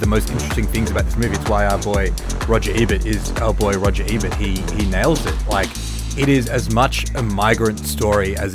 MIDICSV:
0, 0, Header, 1, 3, 480
1, 0, Start_track
1, 0, Tempo, 476190
1, 36, Time_signature, 4, 2, 24, 8
1, 8528, End_track
2, 0, Start_track
2, 0, Title_t, "Detuned saw bass"
2, 0, Program_c, 0, 39
2, 36, Note_on_c, 0, 38, 102
2, 221, Note_off_c, 0, 38, 0
2, 276, Note_on_c, 0, 38, 89
2, 461, Note_off_c, 0, 38, 0
2, 516, Note_on_c, 0, 38, 76
2, 701, Note_off_c, 0, 38, 0
2, 755, Note_on_c, 0, 38, 80
2, 848, Note_off_c, 0, 38, 0
2, 876, Note_on_c, 0, 38, 85
2, 969, Note_off_c, 0, 38, 0
2, 996, Note_on_c, 0, 38, 89
2, 1181, Note_off_c, 0, 38, 0
2, 1235, Note_on_c, 0, 38, 94
2, 1421, Note_off_c, 0, 38, 0
2, 1476, Note_on_c, 0, 38, 94
2, 1569, Note_off_c, 0, 38, 0
2, 1715, Note_on_c, 0, 33, 95
2, 1808, Note_off_c, 0, 33, 0
2, 1956, Note_on_c, 0, 29, 101
2, 2141, Note_off_c, 0, 29, 0
2, 2196, Note_on_c, 0, 29, 88
2, 2381, Note_off_c, 0, 29, 0
2, 2436, Note_on_c, 0, 29, 78
2, 2621, Note_off_c, 0, 29, 0
2, 2677, Note_on_c, 0, 29, 84
2, 2769, Note_off_c, 0, 29, 0
2, 2796, Note_on_c, 0, 29, 83
2, 2889, Note_off_c, 0, 29, 0
2, 2916, Note_on_c, 0, 29, 87
2, 3101, Note_off_c, 0, 29, 0
2, 3157, Note_on_c, 0, 29, 91
2, 3342, Note_off_c, 0, 29, 0
2, 3397, Note_on_c, 0, 29, 94
2, 3489, Note_off_c, 0, 29, 0
2, 3636, Note_on_c, 0, 36, 94
2, 3729, Note_off_c, 0, 36, 0
2, 3876, Note_on_c, 0, 28, 100
2, 4061, Note_off_c, 0, 28, 0
2, 4116, Note_on_c, 0, 28, 89
2, 4301, Note_off_c, 0, 28, 0
2, 4356, Note_on_c, 0, 28, 78
2, 4541, Note_off_c, 0, 28, 0
2, 4596, Note_on_c, 0, 28, 83
2, 4689, Note_off_c, 0, 28, 0
2, 4716, Note_on_c, 0, 28, 81
2, 4809, Note_off_c, 0, 28, 0
2, 4836, Note_on_c, 0, 28, 90
2, 5021, Note_off_c, 0, 28, 0
2, 5076, Note_on_c, 0, 28, 92
2, 5261, Note_off_c, 0, 28, 0
2, 5317, Note_on_c, 0, 28, 97
2, 5409, Note_off_c, 0, 28, 0
2, 5554, Note_on_c, 0, 35, 98
2, 5648, Note_off_c, 0, 35, 0
2, 5795, Note_on_c, 0, 33, 84
2, 7692, Note_off_c, 0, 33, 0
2, 7716, Note_on_c, 0, 38, 89
2, 8528, Note_off_c, 0, 38, 0
2, 8528, End_track
3, 0, Start_track
3, 0, Title_t, "Drums"
3, 35, Note_on_c, 9, 42, 67
3, 35, Note_on_c, 9, 51, 61
3, 36, Note_on_c, 9, 36, 113
3, 36, Note_on_c, 9, 82, 58
3, 135, Note_off_c, 9, 42, 0
3, 135, Note_off_c, 9, 51, 0
3, 136, Note_off_c, 9, 36, 0
3, 136, Note_off_c, 9, 82, 0
3, 156, Note_on_c, 9, 42, 38
3, 156, Note_on_c, 9, 82, 35
3, 256, Note_off_c, 9, 42, 0
3, 257, Note_off_c, 9, 82, 0
3, 275, Note_on_c, 9, 46, 99
3, 275, Note_on_c, 9, 51, 80
3, 376, Note_off_c, 9, 46, 0
3, 376, Note_off_c, 9, 51, 0
3, 394, Note_on_c, 9, 42, 40
3, 395, Note_on_c, 9, 82, 73
3, 495, Note_off_c, 9, 42, 0
3, 496, Note_off_c, 9, 82, 0
3, 514, Note_on_c, 9, 42, 69
3, 514, Note_on_c, 9, 51, 64
3, 515, Note_on_c, 9, 39, 123
3, 515, Note_on_c, 9, 82, 63
3, 516, Note_on_c, 9, 36, 112
3, 615, Note_off_c, 9, 42, 0
3, 615, Note_off_c, 9, 51, 0
3, 616, Note_off_c, 9, 39, 0
3, 616, Note_off_c, 9, 82, 0
3, 617, Note_off_c, 9, 36, 0
3, 635, Note_on_c, 9, 42, 39
3, 636, Note_on_c, 9, 82, 35
3, 735, Note_off_c, 9, 42, 0
3, 736, Note_off_c, 9, 82, 0
3, 755, Note_on_c, 9, 46, 99
3, 755, Note_on_c, 9, 51, 84
3, 856, Note_off_c, 9, 46, 0
3, 856, Note_off_c, 9, 51, 0
3, 875, Note_on_c, 9, 37, 77
3, 875, Note_on_c, 9, 42, 38
3, 876, Note_on_c, 9, 82, 71
3, 976, Note_off_c, 9, 37, 0
3, 976, Note_off_c, 9, 42, 0
3, 977, Note_off_c, 9, 82, 0
3, 995, Note_on_c, 9, 42, 66
3, 995, Note_on_c, 9, 51, 59
3, 996, Note_on_c, 9, 36, 116
3, 996, Note_on_c, 9, 82, 59
3, 1096, Note_off_c, 9, 42, 0
3, 1096, Note_off_c, 9, 51, 0
3, 1097, Note_off_c, 9, 36, 0
3, 1097, Note_off_c, 9, 82, 0
3, 1115, Note_on_c, 9, 42, 38
3, 1116, Note_on_c, 9, 82, 33
3, 1215, Note_off_c, 9, 42, 0
3, 1216, Note_off_c, 9, 82, 0
3, 1235, Note_on_c, 9, 46, 106
3, 1235, Note_on_c, 9, 51, 85
3, 1336, Note_off_c, 9, 46, 0
3, 1336, Note_off_c, 9, 51, 0
3, 1355, Note_on_c, 9, 42, 41
3, 1356, Note_on_c, 9, 39, 37
3, 1356, Note_on_c, 9, 82, 73
3, 1455, Note_off_c, 9, 42, 0
3, 1456, Note_off_c, 9, 39, 0
3, 1456, Note_off_c, 9, 82, 0
3, 1475, Note_on_c, 9, 42, 70
3, 1475, Note_on_c, 9, 51, 61
3, 1476, Note_on_c, 9, 36, 117
3, 1476, Note_on_c, 9, 39, 118
3, 1476, Note_on_c, 9, 82, 63
3, 1576, Note_off_c, 9, 42, 0
3, 1576, Note_off_c, 9, 51, 0
3, 1577, Note_off_c, 9, 36, 0
3, 1577, Note_off_c, 9, 39, 0
3, 1577, Note_off_c, 9, 82, 0
3, 1595, Note_on_c, 9, 42, 38
3, 1596, Note_on_c, 9, 82, 37
3, 1696, Note_off_c, 9, 42, 0
3, 1697, Note_off_c, 9, 82, 0
3, 1715, Note_on_c, 9, 46, 106
3, 1715, Note_on_c, 9, 51, 85
3, 1816, Note_off_c, 9, 46, 0
3, 1816, Note_off_c, 9, 51, 0
3, 1835, Note_on_c, 9, 42, 43
3, 1836, Note_on_c, 9, 82, 76
3, 1936, Note_off_c, 9, 42, 0
3, 1937, Note_off_c, 9, 82, 0
3, 1955, Note_on_c, 9, 42, 73
3, 1955, Note_on_c, 9, 51, 59
3, 1956, Note_on_c, 9, 36, 112
3, 1956, Note_on_c, 9, 82, 60
3, 2056, Note_off_c, 9, 42, 0
3, 2056, Note_off_c, 9, 51, 0
3, 2057, Note_off_c, 9, 36, 0
3, 2057, Note_off_c, 9, 82, 0
3, 2075, Note_on_c, 9, 42, 40
3, 2076, Note_on_c, 9, 82, 35
3, 2176, Note_off_c, 9, 42, 0
3, 2177, Note_off_c, 9, 82, 0
3, 2195, Note_on_c, 9, 46, 102
3, 2195, Note_on_c, 9, 51, 76
3, 2295, Note_off_c, 9, 46, 0
3, 2295, Note_off_c, 9, 51, 0
3, 2315, Note_on_c, 9, 42, 43
3, 2316, Note_on_c, 9, 82, 76
3, 2416, Note_off_c, 9, 42, 0
3, 2417, Note_off_c, 9, 82, 0
3, 2435, Note_on_c, 9, 42, 73
3, 2435, Note_on_c, 9, 51, 61
3, 2436, Note_on_c, 9, 36, 110
3, 2436, Note_on_c, 9, 39, 118
3, 2436, Note_on_c, 9, 82, 61
3, 2536, Note_off_c, 9, 42, 0
3, 2536, Note_off_c, 9, 51, 0
3, 2537, Note_off_c, 9, 36, 0
3, 2537, Note_off_c, 9, 39, 0
3, 2537, Note_off_c, 9, 82, 0
3, 2556, Note_on_c, 9, 42, 41
3, 2557, Note_on_c, 9, 82, 35
3, 2656, Note_off_c, 9, 42, 0
3, 2657, Note_off_c, 9, 82, 0
3, 2676, Note_on_c, 9, 46, 105
3, 2676, Note_on_c, 9, 51, 82
3, 2776, Note_off_c, 9, 46, 0
3, 2776, Note_off_c, 9, 51, 0
3, 2796, Note_on_c, 9, 37, 80
3, 2796, Note_on_c, 9, 42, 42
3, 2797, Note_on_c, 9, 82, 72
3, 2897, Note_off_c, 9, 37, 0
3, 2897, Note_off_c, 9, 42, 0
3, 2898, Note_off_c, 9, 82, 0
3, 2916, Note_on_c, 9, 36, 114
3, 2916, Note_on_c, 9, 42, 67
3, 2916, Note_on_c, 9, 51, 58
3, 2917, Note_on_c, 9, 82, 61
3, 3017, Note_off_c, 9, 36, 0
3, 3017, Note_off_c, 9, 42, 0
3, 3017, Note_off_c, 9, 51, 0
3, 3018, Note_off_c, 9, 82, 0
3, 3036, Note_on_c, 9, 42, 39
3, 3037, Note_on_c, 9, 82, 35
3, 3137, Note_off_c, 9, 42, 0
3, 3138, Note_off_c, 9, 82, 0
3, 3156, Note_on_c, 9, 46, 103
3, 3156, Note_on_c, 9, 51, 85
3, 3257, Note_off_c, 9, 46, 0
3, 3257, Note_off_c, 9, 51, 0
3, 3276, Note_on_c, 9, 42, 41
3, 3277, Note_on_c, 9, 82, 74
3, 3377, Note_off_c, 9, 42, 0
3, 3378, Note_off_c, 9, 82, 0
3, 3396, Note_on_c, 9, 36, 114
3, 3396, Note_on_c, 9, 42, 71
3, 3396, Note_on_c, 9, 51, 59
3, 3397, Note_on_c, 9, 39, 117
3, 3397, Note_on_c, 9, 82, 63
3, 3497, Note_off_c, 9, 36, 0
3, 3497, Note_off_c, 9, 42, 0
3, 3497, Note_off_c, 9, 51, 0
3, 3498, Note_off_c, 9, 39, 0
3, 3498, Note_off_c, 9, 82, 0
3, 3517, Note_on_c, 9, 42, 41
3, 3518, Note_on_c, 9, 82, 38
3, 3618, Note_off_c, 9, 42, 0
3, 3618, Note_off_c, 9, 82, 0
3, 3637, Note_on_c, 9, 46, 104
3, 3637, Note_on_c, 9, 51, 84
3, 3737, Note_off_c, 9, 46, 0
3, 3737, Note_off_c, 9, 51, 0
3, 3757, Note_on_c, 9, 42, 42
3, 3758, Note_on_c, 9, 82, 73
3, 3857, Note_off_c, 9, 42, 0
3, 3858, Note_off_c, 9, 82, 0
3, 3876, Note_on_c, 9, 36, 117
3, 3877, Note_on_c, 9, 42, 73
3, 3877, Note_on_c, 9, 51, 57
3, 3878, Note_on_c, 9, 82, 61
3, 3977, Note_off_c, 9, 36, 0
3, 3977, Note_off_c, 9, 42, 0
3, 3977, Note_off_c, 9, 51, 0
3, 3978, Note_off_c, 9, 82, 0
3, 3996, Note_on_c, 9, 42, 41
3, 3997, Note_on_c, 9, 82, 35
3, 4097, Note_off_c, 9, 42, 0
3, 4098, Note_off_c, 9, 82, 0
3, 4117, Note_on_c, 9, 46, 104
3, 4117, Note_on_c, 9, 51, 76
3, 4217, Note_off_c, 9, 46, 0
3, 4217, Note_off_c, 9, 51, 0
3, 4237, Note_on_c, 9, 42, 43
3, 4237, Note_on_c, 9, 82, 73
3, 4337, Note_off_c, 9, 42, 0
3, 4338, Note_off_c, 9, 82, 0
3, 4356, Note_on_c, 9, 36, 112
3, 4356, Note_on_c, 9, 46, 63
3, 4356, Note_on_c, 9, 51, 59
3, 4357, Note_on_c, 9, 39, 125
3, 4357, Note_on_c, 9, 82, 61
3, 4457, Note_off_c, 9, 36, 0
3, 4457, Note_off_c, 9, 46, 0
3, 4457, Note_off_c, 9, 51, 0
3, 4458, Note_off_c, 9, 39, 0
3, 4458, Note_off_c, 9, 82, 0
3, 4477, Note_on_c, 9, 37, 80
3, 4477, Note_on_c, 9, 42, 42
3, 4478, Note_on_c, 9, 82, 35
3, 4578, Note_off_c, 9, 37, 0
3, 4578, Note_off_c, 9, 42, 0
3, 4579, Note_off_c, 9, 82, 0
3, 4597, Note_on_c, 9, 46, 101
3, 4597, Note_on_c, 9, 51, 79
3, 4698, Note_off_c, 9, 46, 0
3, 4698, Note_off_c, 9, 51, 0
3, 4717, Note_on_c, 9, 37, 79
3, 4717, Note_on_c, 9, 42, 41
3, 4718, Note_on_c, 9, 82, 70
3, 4818, Note_off_c, 9, 37, 0
3, 4818, Note_off_c, 9, 42, 0
3, 4819, Note_off_c, 9, 82, 0
3, 4837, Note_on_c, 9, 36, 114
3, 4837, Note_on_c, 9, 38, 63
3, 4837, Note_on_c, 9, 42, 73
3, 4837, Note_on_c, 9, 51, 57
3, 4838, Note_on_c, 9, 82, 61
3, 4937, Note_off_c, 9, 36, 0
3, 4937, Note_off_c, 9, 38, 0
3, 4937, Note_off_c, 9, 42, 0
3, 4937, Note_off_c, 9, 51, 0
3, 4938, Note_off_c, 9, 82, 0
3, 4957, Note_on_c, 9, 42, 43
3, 4958, Note_on_c, 9, 82, 35
3, 5058, Note_off_c, 9, 42, 0
3, 5059, Note_off_c, 9, 82, 0
3, 5077, Note_on_c, 9, 46, 109
3, 5077, Note_on_c, 9, 51, 79
3, 5178, Note_off_c, 9, 46, 0
3, 5178, Note_off_c, 9, 51, 0
3, 5197, Note_on_c, 9, 38, 73
3, 5197, Note_on_c, 9, 42, 41
3, 5198, Note_on_c, 9, 82, 74
3, 5298, Note_off_c, 9, 38, 0
3, 5298, Note_off_c, 9, 42, 0
3, 5298, Note_off_c, 9, 82, 0
3, 5316, Note_on_c, 9, 36, 114
3, 5317, Note_on_c, 9, 38, 90
3, 5317, Note_on_c, 9, 42, 73
3, 5317, Note_on_c, 9, 51, 59
3, 5318, Note_on_c, 9, 39, 127
3, 5318, Note_on_c, 9, 82, 63
3, 5417, Note_off_c, 9, 36, 0
3, 5418, Note_off_c, 9, 38, 0
3, 5418, Note_off_c, 9, 42, 0
3, 5418, Note_off_c, 9, 51, 0
3, 5419, Note_off_c, 9, 39, 0
3, 5419, Note_off_c, 9, 82, 0
3, 5438, Note_on_c, 9, 42, 42
3, 5439, Note_on_c, 9, 82, 36
3, 5539, Note_off_c, 9, 42, 0
3, 5539, Note_off_c, 9, 82, 0
3, 5557, Note_on_c, 9, 38, 100
3, 5557, Note_on_c, 9, 46, 103
3, 5557, Note_on_c, 9, 51, 80
3, 5658, Note_off_c, 9, 38, 0
3, 5658, Note_off_c, 9, 46, 0
3, 5658, Note_off_c, 9, 51, 0
3, 5677, Note_on_c, 9, 38, 95
3, 5677, Note_on_c, 9, 42, 46
3, 5678, Note_on_c, 9, 82, 75
3, 5777, Note_off_c, 9, 38, 0
3, 5777, Note_off_c, 9, 42, 0
3, 5778, Note_off_c, 9, 82, 0
3, 5797, Note_on_c, 9, 42, 67
3, 5797, Note_on_c, 9, 49, 79
3, 5798, Note_on_c, 9, 82, 51
3, 5898, Note_off_c, 9, 42, 0
3, 5898, Note_off_c, 9, 49, 0
3, 5899, Note_off_c, 9, 82, 0
3, 5917, Note_on_c, 9, 42, 38
3, 5918, Note_on_c, 9, 82, 31
3, 6018, Note_off_c, 9, 42, 0
3, 6019, Note_off_c, 9, 82, 0
3, 6036, Note_on_c, 9, 42, 83
3, 6137, Note_off_c, 9, 42, 0
3, 6157, Note_on_c, 9, 42, 39
3, 6158, Note_on_c, 9, 82, 62
3, 6258, Note_off_c, 9, 42, 0
3, 6259, Note_off_c, 9, 82, 0
3, 6277, Note_on_c, 9, 42, 69
3, 6278, Note_on_c, 9, 39, 122
3, 6278, Note_on_c, 9, 82, 54
3, 6378, Note_off_c, 9, 42, 0
3, 6379, Note_off_c, 9, 39, 0
3, 6379, Note_off_c, 9, 82, 0
3, 6398, Note_on_c, 9, 42, 38
3, 6399, Note_on_c, 9, 82, 31
3, 6499, Note_off_c, 9, 42, 0
3, 6499, Note_off_c, 9, 82, 0
3, 6517, Note_on_c, 9, 42, 85
3, 6618, Note_off_c, 9, 42, 0
3, 6637, Note_on_c, 9, 42, 37
3, 6638, Note_on_c, 9, 82, 62
3, 6738, Note_off_c, 9, 42, 0
3, 6739, Note_off_c, 9, 82, 0
3, 6757, Note_on_c, 9, 42, 63
3, 6758, Note_on_c, 9, 82, 50
3, 6858, Note_off_c, 9, 42, 0
3, 6859, Note_off_c, 9, 82, 0
3, 6877, Note_on_c, 9, 42, 38
3, 6878, Note_on_c, 9, 82, 31
3, 6978, Note_off_c, 9, 42, 0
3, 6979, Note_off_c, 9, 82, 0
3, 6997, Note_on_c, 9, 42, 87
3, 7098, Note_off_c, 9, 42, 0
3, 7117, Note_on_c, 9, 42, 38
3, 7117, Note_on_c, 9, 82, 64
3, 7217, Note_off_c, 9, 42, 0
3, 7218, Note_off_c, 9, 82, 0
3, 7236, Note_on_c, 9, 42, 62
3, 7237, Note_on_c, 9, 39, 117
3, 7237, Note_on_c, 9, 82, 53
3, 7337, Note_off_c, 9, 42, 0
3, 7338, Note_off_c, 9, 39, 0
3, 7338, Note_off_c, 9, 82, 0
3, 7356, Note_on_c, 9, 42, 39
3, 7357, Note_on_c, 9, 82, 31
3, 7457, Note_off_c, 9, 42, 0
3, 7458, Note_off_c, 9, 82, 0
3, 7476, Note_on_c, 9, 42, 91
3, 7577, Note_off_c, 9, 42, 0
3, 7596, Note_on_c, 9, 42, 40
3, 7597, Note_on_c, 9, 82, 65
3, 7697, Note_off_c, 9, 42, 0
3, 7698, Note_off_c, 9, 82, 0
3, 7716, Note_on_c, 9, 42, 62
3, 7717, Note_on_c, 9, 82, 51
3, 7816, Note_off_c, 9, 42, 0
3, 7817, Note_off_c, 9, 82, 0
3, 7836, Note_on_c, 9, 42, 36
3, 7837, Note_on_c, 9, 82, 30
3, 7937, Note_off_c, 9, 42, 0
3, 7938, Note_off_c, 9, 82, 0
3, 7956, Note_on_c, 9, 42, 83
3, 8056, Note_off_c, 9, 42, 0
3, 8076, Note_on_c, 9, 42, 37
3, 8077, Note_on_c, 9, 82, 63
3, 8176, Note_off_c, 9, 42, 0
3, 8177, Note_off_c, 9, 82, 0
3, 8196, Note_on_c, 9, 39, 118
3, 8196, Note_on_c, 9, 42, 65
3, 8197, Note_on_c, 9, 82, 51
3, 8296, Note_off_c, 9, 42, 0
3, 8297, Note_off_c, 9, 39, 0
3, 8297, Note_off_c, 9, 82, 0
3, 8316, Note_on_c, 9, 42, 37
3, 8317, Note_on_c, 9, 82, 29
3, 8417, Note_off_c, 9, 42, 0
3, 8418, Note_off_c, 9, 82, 0
3, 8436, Note_on_c, 9, 42, 86
3, 8528, Note_off_c, 9, 42, 0
3, 8528, End_track
0, 0, End_of_file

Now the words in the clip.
the most interesting things about this movie. It's why our boy Roger Ebert is our boy Roger Ebert. He he nails it. Like it is as much a migrant story as